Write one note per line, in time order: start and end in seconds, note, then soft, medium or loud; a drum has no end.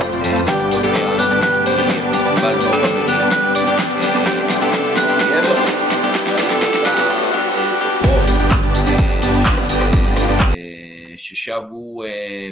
0.00 0.10 F1 loud
0.00 0.45 F3 medium
0.00 0.45 A3 medium
0.00 0.10 A3 medium
0.00 0.44 C4 medium
0.00 0.45 C4 medium
0.00 0.10 C4 medium
0.00 0.46 F4 loud
0.00 0.10 F4 medium
0.00 0.44 A4 medium
0.00 0.10 C5 medium
0.00 0.10 D5 medium
0.00 0.44 F5 medium
0.00 0.46 B5 medium
0.00 kick loud
0.00 closed hi-hat medium
0.00 tambourine soft
0.00 riser medium
0.12 0.22 F1 medium
0.12 0.22 A3 medium
0.12 0.22 C4 medium
0.12 0.22 F4 medium
0.12 0.22 C5 medium
0.12 0.22 D5 medium
0.12 closed hi-hat soft
0.12 tambourine soft
0.24 0.46 F2 medium
0.24 0.41 A3 medium
0.24 0.41 C4 medium
0.24 0.41 F4 medium
0.24 0.41 C5 medium
0.24 0.41 A5 medium
0.24 open hi-hat loud
0.24 tambourine medium
0.36 closed hi-hat soft
0.36 tambourine soft
0.47 0.69 G1 medium
0.47 0.80 G2 medium
0.47 0.80 G3 medium
0.47 0.81 B3 medium
0.47 0.69 B3 medium
0.47 0.69 D4 medium
0.47 0.81 D4 medium
0.47 0.85 G4 medium
0.47 0.69 G4 medium
0.47 0.81 G4 medium
0.47 4.22 B4 medium
0.47 4.22 D5 medium
0.47 0.69 D5 medium
0.47 6.11 G5 medium
0.47 0.69 G5 medium
0.47 4.22 D6 medium
0.47 kick loud
0.47 snare soft
0.47 closed hi-hat medium
0.47 tambourine soft
0.60 closed hi-hat soft
0.71 0.81 G1 loud
0.71 0.81 B3 medium
0.71 0.81 D4 medium
0.71 0.81 G4 medium
0.71 0.81 D5 medium
0.71 0.81 G5 medium
0.71 open hi-hat loud
0.71 tambourine medium
0.83 1.05 G1 loud
0.83 1.16 G2 medium
0.83 1.16 G3 medium
0.83 1.16 B3 medium
0.83 1.04 B3 medium
0.83 1.04 D4 medium
0.83 1.16 D4 medium
0.83 1.04 G4 medium
0.83 1.16 G4 medium
0.83 1.20 A4 medium
0.83 1.04 D5 medium
0.83 1.04 G5 medium
0.83 closed hi-hat soft
0.83 tambourine soft
0.95 kick loud
0.95 snare soft
0.95 closed hi-hat medium
0.95 tambourine soft
1.07 1.28 G1 loud
1.07 1.23 B3 medium
1.07 1.23 D4 medium
1.07 1.23 G4 medium
1.07 1.23 D5 medium
1.07 1.23 A5 medium
1.07 closed hi-hat soft
1.18 1.40 G2 medium
1.18 1.40 G3 medium
1.18 1.41 B3 medium
1.18 1.41 D4 medium
1.18 1.41 G4 medium
1.18 1.42 B4 medium
1.18 open hi-hat loud
1.18 tambourine medium
1.31 1.40 G1 medium
1.31 1.40 B3 medium
1.31 1.40 D4 medium
1.31 1.40 G4 medium
1.31 1.40 D5 medium
1.31 1.40 A5 medium
1.31 closed hi-hat soft
1.31 tambourine soft
1.42 1.64 G1 loud
1.42 1.75 G2 medium
1.42 1.75 G3 medium
1.42 1.75 B3 medium
1.42 1.63 B3 medium
1.42 1.63 D4 medium
1.42 1.75 D4 medium
1.42 1.63 G4 medium
1.42 1.75 G4 medium
1.42 1.64 B4 loud
1.42 1.63 D5 medium
1.42 1.63 G5 medium
1.42 kick loud
1.42 snare medium
1.42 closed hi-hat medium
1.42 tambourine soft
1.54 closed hi-hat soft
1.66 1.76 G1 medium
1.66 1.75 B3 medium
1.66 1.75 D4 medium
1.66 1.75 G4 medium
1.66 1.88 C5 medium
1.66 1.75 D5 medium
1.66 1.75 G5 medium
1.66 open hi-hat loud
1.66 tambourine medium
1.77 1.99 G1 loud
1.77 2.10 G2 medium
1.77 2.10 G3 medium
1.77 2.11 B3 medium
1.77 1.99 B3 medium
1.77 1.99 D4 medium
1.77 2.11 D4 medium
1.77 1.99 G4 medium
1.77 2.11 G4 medium
1.77 1.99 D5 medium
1.77 1.99 G5 medium
1.77 closed hi-hat soft
1.77 tambourine soft
1.90 kick loud
1.90 snare medium
1.90 closed hi-hat medium
1.90 tambourine soft
2.01 2.23 G1 medium
2.01 2.18 B3 medium
2.01 2.18 D4 medium
2.01 2.18 G4 medium
2.01 2.18 D5 medium
2.01 2.18 A5 medium
2.01 closed hi-hat soft
2.12 2.34 G2 medium
2.12 2.35 G3 medium
2.12 2.35 B3 medium
2.12 2.35 D4 medium
2.12 2.36 G4 loud
2.12 open hi-hat loud
2.12 tambourine medium
2.25 2.35 G1 loud
2.25 2.34 B3 medium
2.25 2.34 D4 medium
2.25 2.34 G4 medium
2.25 2.34 D5 medium
2.25 2.34 A5 loud
2.25 closed hi-hat soft
2.25 tambourine soft
2.36 2.58 G1 medium
2.36 2.69 G2 medium
2.36 2.69 G3 medium
2.36 2.70 B3 medium
2.36 2.58 B3 medium
2.36 2.58 D4 medium
2.36 2.70 D4 medium
2.36 2.70 G4 medium
2.36 2.58 G4 medium
2.36 2.70 G4 medium
2.36 2.58 D5 medium
2.36 2.58 G5 loud
2.36 kick loud
2.36 snare medium
2.36 closed hi-hat medium
2.36 tambourine soft
2.49 closed hi-hat soft
2.49 tambourine soft
2.61 2.70 G1 loud
2.61 2.70 B3 medium
2.61 2.70 D4 medium
2.61 2.70 G4 medium
2.61 2.70 D5 medium
2.61 2.70 G5 medium
2.61 open hi-hat loud
2.61 tambourine medium
2.72 2.94 G1 loud
2.72 3.05 G2 medium
2.72 3.05 G3 medium
2.72 3.05 B3 medium
2.72 2.93 B3 medium
2.72 2.93 D4 medium
2.72 3.05 D4 medium
2.72 2.93 G4 medium
2.72 3.05 G4 loud
2.72 3.10 A4 loud
2.72 2.93 D5 medium
2.72 2.93 G5 medium
2.72 closed hi-hat soft
2.72 tambourine soft
2.84 kick loud
2.84 snare medium
2.84 closed hi-hat medium
2.84 tambourine soft
2.96 3.17 G1 medium
2.96 3.12 B3 medium
2.96 3.12 D4 medium
2.96 3.12 G4 medium
2.96 3.12 D5 medium
2.96 3.12 A5 loud
2.96 closed hi-hat soft
3.07 3.29 G2 medium
3.07 3.29 G3 medium
3.07 3.30 B3 medium
3.07 3.30 D4 medium
3.07 3.30 G4 medium
3.07 3.31 B4 loud
3.07 open hi-hat loud
3.07 tambourine medium
3.20 3.29 G1 loud
3.20 3.29 B3 medium
3.20 3.29 D4 medium
3.20 3.29 G4 medium
3.20 3.29 D5 medium
3.20 3.29 A5 medium
3.20 closed hi-hat soft
3.20 tambourine soft
3.31 3.53 G1 loud
3.31 3.64 G2 medium
3.31 3.64 G3 medium
3.31 3.64 B3 medium
3.31 3.64 D4 medium
3.31 3.64 G4 medium
3.31 3.54 B4 loud
3.31 kick loud
3.31 snare medium
3.31 closed hi-hat medium
3.31 tambourine soft
3.43 closed hi-hat soft
3.55 3.65 G1 medium
3.55 3.64 B3 medium
3.55 3.64 D4 medium
3.55 3.64 G4 medium
3.55 3.64 D5 medium
3.55 3.77 D5 loud
3.55 3.64 G5 medium
3.55 open hi-hat loud
3.55 tambourine medium
3.66 3.88 G1 loud
3.66 3.99 G2 medium
3.66 3.99 G3 medium
3.66 3.88 B3 medium
3.66 4.00 B3 medium
3.66 3.88 D4 medium
3.66 4.00 D4 medium
3.66 3.88 G4 medium
3.66 4.00 G4 loud
3.66 3.88 D5 medium
3.66 3.88 G5 medium
3.66 closed hi-hat soft
3.66 tambourine soft
3.79 kick loud
3.79 snare medium
3.79 closed hi-hat medium
3.79 tambourine soft
3.91 4.12 G1 medium
3.91 4.07 B3 medium
3.91 4.07 D4 medium
3.91 4.07 G4 medium
3.91 4.07 D5 medium
3.91 4.07 A5 loud
3.91 closed hi-hat soft
3.91 tambourine soft
4.01 4.24 G2 medium
4.01 4.24 G3 medium
4.01 4.24 B3 medium
4.01 4.25 D4 medium
4.01 4.25 G4 medium
4.01 open hi-hat loud
4.01 tambourine medium
4.14 4.24 G2 medium
4.14 4.23 B3 medium
4.14 4.23 D4 medium
4.14 4.23 G4 medium
4.14 4.23 D5 medium
4.14 4.23 A5 loud
4.14 closed hi-hat soft
4.14 tambourine soft
4.25 4.47 C2 loud
4.25 4.58 G2 medium
4.25 4.58 G3 medium
4.25 4.59 B3 medium
4.25 4.47 B3 medium
4.25 4.47 D4 medium
4.25 4.59 D4 medium
4.25 4.47 G4 medium
4.25 4.63 G4 medium
4.25 4.59 G4 medium
4.25 7.07 A4 medium
4.25 4.47 D5 medium
4.25 7.07 E5 medium
4.25 7.07 C6 medium
4.25 kick loud
4.25 snare medium
4.25 closed hi-hat medium
4.25 tambourine soft
4.38 closed hi-hat soft
4.49 4.59 C2 medium
4.49 4.59 B3 medium
4.49 4.59 D4 medium
4.49 4.59 G4 medium
4.49 4.59 D5 medium
4.49 4.59 G5 medium
4.49 snare medium
4.49 open hi-hat loud
4.49 tambourine medium
4.61 4.71 C2 loud
4.61 4.71 G2 loud
4.61 4.71 G3 medium
4.61 4.71 B3 medium
4.61 4.71 D4 medium
4.61 4.71 G4 medium
4.61 4.72 G4 loud
4.61 4.96 A4 loud
4.61 4.71 D5 medium
4.61 4.71 G5 medium
4.61 closed hi-hat soft
4.61 tambourine soft
4.73 4.94 C2 medium
4.73 5.06 G2 medium
4.73 5.06 G3 medium
4.73 5.06 B3 medium
4.73 4.94 D4 medium
4.73 5.06 D4 medium
4.73 5.06 G4 medium
4.73 4.94 D5 medium
4.73 kick loud
4.73 snare medium
4.73 closed hi-hat medium
4.73 tambourine soft
4.85 closed hi-hat soft
4.97 5.06 C2 loud
4.97 5.06 B3 medium
4.97 5.06 D4 medium
4.97 5.06 G4 medium
4.97 5.19 B4 loud
4.97 5.06 D5 medium
4.97 5.06 G5 medium
4.97 snare medium
4.97 open hi-hat loud
4.97 tambourine medium
5.08 5.18 C2 loud
5.08 5.18 G2 medium
5.08 5.18 G3 medium
5.08 5.19 B3 medium
5.08 5.19 D4 medium
5.08 5.19 G4 medium
5.08 5.19 G4 loud
5.08 5.19 D5 medium
5.08 5.19 G5 medium
5.08 closed hi-hat soft
5.08 tambourine soft
5.20 5.42 C2 loud
5.20 5.53 G2 medium
5.20 5.53 G3 medium
5.20 5.53 B3 medium
5.20 5.41 B3 medium
5.20 5.41 D4 medium
5.20 5.53 D4 medium
5.20 5.41 G4 medium
5.20 5.53 G4 medium
5.20 5.42 B4 loud
5.20 5.41 G5 loud
5.20 kick loud
5.20 snare medium
5.20 closed hi-hat medium
5.20 tambourine medium
5.32 closed hi-hat soft
5.44 5.54 C2 medium
5.44 5.53 B3 medium
5.44 5.53 D4 medium
5.44 5.53 G4 medium
5.44 5.66 C5 loud
5.44 5.53 D5 medium
5.44 5.53 G5 medium
5.44 snare medium
5.44 open hi-hat loud
5.44 tambourine medium
5.55 5.65 C2 loud
5.55 5.66 G2 medium
5.55 5.66 G3 medium
5.55 5.66 B3 medium
5.55 5.66 D4 medium
5.55 5.66 G4 medium
5.55 5.66 G4 loud
5.55 5.66 D5 medium
5.55 5.66 G5 loud
5.55 closed hi-hat soft
5.55 tambourine soft
5.67 5.89 C2 loud
5.67 6.00 G2 medium
5.67 6.00 G3 medium
5.67 5.88 B3 medium
5.67 6.00 B3 medium
5.67 5.88 D4 medium
5.67 6.00 D4 medium
5.67 5.88 G4 medium
5.67 6.01 G4 medium
5.67 5.88 D5 medium
5.67 5.88 G5 loud
5.67 kick loud
5.67 snare medium
5.67 closed hi-hat medium
5.67 tambourine soft
5.79 closed hi-hat soft
5.91 6.01 C2 medium
5.91 6.00 B3 medium
5.91 6.00 D4 medium
5.91 6.00 G4 medium
5.91 6.00 D5 medium
5.91 6.00 G5 medium
5.91 snare medium
5.91 open hi-hat loud
5.91 tambourine medium
6.03 6.13 C2 loud
6.03 6.13 G2 loud
6.03 6.13 G3 medium
6.03 6.13 B3 medium
6.03 6.13 D4 medium
6.03 6.13 G4 medium
6.03 6.13 G4 loud
6.03 6.13 D5 medium
6.03 6.13 G5 medium
6.03 closed hi-hat soft
6.03 tambourine soft
6.14 6.36 C2 loud
6.14 6.36 G2 medium
6.14 6.37 G3 medium
6.14 6.36 B3 medium
6.14 6.37 B3 medium
6.14 6.52 G4 medium
6.14 6.37 G4 medium
6.14 7.08 A5 medium
6.14 kick loud
6.14 snare medium
6.14 closed hi-hat medium
6.14 tambourine soft
6.27 snare medium
6.27 closed hi-hat soft
6.27 tambourine soft
6.38 6.60 C2 loud
6.38 6.60 G2 medium
6.38 6.60 G3 medium
6.38 6.59 B3 loud
6.38 6.60 B3 medium
6.38 6.59 D4 medium
6.38 6.61 D4 medium
6.38 6.59 G4 medium
6.38 6.61 G4 medium
6.38 6.59 D5 medium
6.38 6.59 G5 loud
6.38 snare loud
6.38 open hi-hat loud
6.38 tambourine medium
6.50 6.87 A4 loud
6.50 snare medium
6.50 closed hi-hat soft
6.50 tambourine soft
6.62 6.83 C2 loud
6.62 6.84 G2 medium
6.62 6.84 G3 medium
6.62 6.84 B3 medium
6.62 6.83 D4 medium
6.62 6.84 D4 medium
6.62 6.83 G4 medium
6.62 6.84 G4 medium
6.62 6.83 D5 medium
6.62 6.83 G5 loud
6.62 kick loud
6.62 snare loud
6.62 closed hi-hat medium
6.62 tambourine soft
6.74 snare medium
6.74 closed hi-hat soft
6.74 tambourine soft
6.85 7.07 C2 loud
6.85 7.07 G2 medium
6.85 7.07 G3 medium
6.85 7.06 B3 medium
6.85 7.08 B3 medium
6.85 7.06 D4 medium
6.85 7.08 D4 medium
6.85 7.07 G4 medium
6.85 7.08 G4 medium
6.85 7.09 B4 loud
6.85 7.07 D5 medium
6.85 7.06 G5 loud
6.85 snare loud
6.85 open hi-hat loud
6.85 tambourine medium
6.98 snare medium
6.98 closed hi-hat soft
6.98 tambourine soft
7.09 7.31 G2 medium
7.09 7.31 G3 medium
7.09 7.31 B3 medium
7.09 7.31 D4 medium
7.09 7.31 G4 medium
7.33 7.55 G2 medium
7.33 7.55 G3 medium
7.33 7.55 B3 medium
7.33 7.55 D4 medium
7.33 7.55 G4 medium
7.56 7.78 G2 medium
7.56 7.78 G3 medium
7.56 7.78 B3 medium
7.56 7.79 D4 medium
7.56 7.79 G4 medium
7.80 8.02 G2 medium
7.80 8.02 G3 medium
7.80 8.02 B3 medium
7.80 8.02 D4 medium
7.80 8.02 G4 medium
8.04 8.25 G1 medium
8.04 8.25 B3 medium
8.04 10.54 B3 medium
8.04 8.25 D4 medium
8.04 10.54 D4 medium
8.04 8.25 G4 medium
8.04 9.91 G4 medium
8.04 8.25 D5 medium
8.04 8.25 G5 loud
8.04 kick loud
8.04 closed hi-hat medium
8.04 crash loud
8.04 tambourine soft
8.04 impact medium
8.16 closed hi-hat soft
8.27 8.37 G1 loud
8.27 8.36 B3 medium
8.27 8.36 D4 medium
8.27 8.36 G4 medium
8.27 8.36 D5 medium
8.27 8.36 G5 medium
8.27 open hi-hat loud
8.27 tambourine medium
8.39 8.61 G1 loud
8.39 8.60 B3 medium
8.39 8.60 D4 medium
8.39 8.60 G4 medium
8.39 8.60 D5 medium
8.39 8.60 G5 medium
8.39 closed hi-hat soft
8.39 tambourine soft
8.51 kick loud
8.51 clap loud
8.51 closed hi-hat medium
8.51 tambourine soft
8.63 8.84 G1 loud
8.63 8.79 B3 medium
8.63 8.79 D4 medium
8.63 8.79 G4 medium
8.63 8.79 D5 medium
8.63 8.79 A5 loud
8.63 closed hi-hat soft
8.75 open hi-hat loud
8.75 tambourine medium
8.87 8.96 G1 loud
8.87 8.96 B3 loud
8.87 8.96 D4 medium
8.87 8.96 G4 medium
8.87 8.96 D5 medium
8.87 8.96 A5 loud
8.87 closed hi-hat soft
8.87 tambourine soft
8.98 9.20 G1 loud
8.98 9.15 B3 medium
8.98 9.15 G4 medium
8.98 9.15 G5 medium
8.98 kick loud
8.98 closed hi-hat medium
8.98 tambourine soft
9.10 closed hi-hat soft
9.22 9.43 G1 loud
9.22 9.42 B3 medium
9.22 9.42 D4 medium
9.22 9.42 G4 medium
9.22 9.42 D5 medium
9.22 9.42 A5 medium
9.22 open hi-hat loud
9.22 tambourine medium
9.34 closed hi-hat soft
9.34 tambourine soft
9.46 9.55 G1 loud
9.46 9.55 B3 medium
9.46 9.55 D4 medium
9.46 9.55 D5 medium
9.46 9.55 F5 medium
9.46 kick loud
9.46 clap loud
9.46 closed hi-hat medium
9.46 tambourine soft
9.57 9.67 G1 medium
9.57 9.66 B3 medium
9.57 9.66 D4 medium
9.57 9.66 G4 medium
9.57 9.66 D5 medium
9.57 9.66 F5 medium
9.57 cross-stick medium
9.57 closed hi-hat soft
9.69 9.91 G1 loud
9.69 9.85 B3 medium
9.69 9.85 D4 medium
9.69 9.85 G4 medium
9.69 9.85 D5 medium
9.69 9.85 G5 medium
9.69 open hi-hat loud
9.69 tambourine medium
9.81 cross-stick medium
9.81 closed hi-hat soft
9.81 tambourine soft
9.93 10.14 G1 medium
9.93 10.14 B3 medium
9.93 10.14 D4 medium
9.93 10.54 F4 medium
9.93 10.14 G4 medium
9.93 10.14 D5 medium
9.93 10.14 G5 loud
9.93 kick loud
9.93 closed hi-hat medium
9.93 tambourine soft
10.05 closed hi-hat soft
10.05 tambourine soft
10.16 10.26 G1 loud
10.16 10.26 B3 medium
10.16 10.26 D4 medium
10.16 10.26 G4 medium
10.16 10.26 D5 medium
10.16 10.26 G5 medium
10.16 cross-stick medium
10.16 open hi-hat loud
10.16 tambourine medium
10.28 10.50 G1 loud
10.28 10.49 B3 medium
10.28 10.49 D4 medium
10.28 10.49 G4 medium
10.28 10.49 D5 medium
10.28 10.49 G5 medium
10.28 closed hi-hat soft
10.28 tambourine soft
10.40 kick loud
10.40 clap loud
10.40 closed hi-hat medium
10.40 tambourine soft